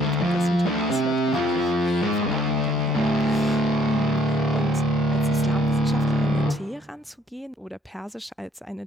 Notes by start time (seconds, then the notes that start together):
Already playing: D2 D3
0.22 F2 F3
0.66 D2 D3
0.89 C3 C4
1.33 F2 F3
2.03 G#2 G#3
2.27 D2 D3
2.95 D2 A2 D3